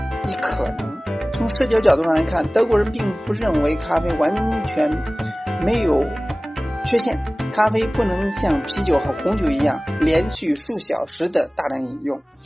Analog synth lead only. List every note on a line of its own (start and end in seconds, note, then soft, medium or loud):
0.00 0.26 G5 loud
0.25 0.82 F#5 loud
0.80 1.09 E5 medium
1.07 2.72 D5 loud
3.55 4.12 E5 loud
4.10 4.67 G5 loud
4.65 5.77 F#5 loud
5.76 6.04 E5 loud
6.03 6.24 F#5 loud
6.24 6.32 F#5 medium
6.31 7.68 G5 loud
7.95 8.52 A5 loud
8.51 9.05 F#5 loud
9.06 9.57 E5 loud
9.61 10.18 G5 medium
10.16 10.35 F#5 loud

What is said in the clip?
一可能。从社交角度上来看，德国人并不认为咖啡完全没有缺陷。咖啡不能像啤酒和红酒一样连续数小时的大量饮用，